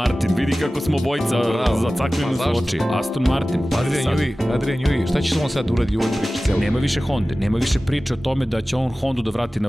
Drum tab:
CC |--------------|--------------|--------------|--------------|
HH |x-x-x-x-x-x-x-|x-x-x-x-x-x-x-|x-x-x-x-x-x-x-|x-x-x-x-------|
SD |----o---------|----o---------|----o---------|----o-----oooo|
BD |o-------------|o-------------|o-------------|o-------oo----|

CC |x-------------|--------------|
HH |--------------|--------------|
SD |----------o---|--------------|
BD |o----------o--|--------------|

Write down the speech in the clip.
Martin, vidi kako smo bojica zacakljeni pa, oči. Aston Martin, pazi Adrian. Njuji, Adrian Njuji, šta će on sad uradi u ovoj priči celo? Nema više Honda, nema više priče o tome da će on Hondu da vrati na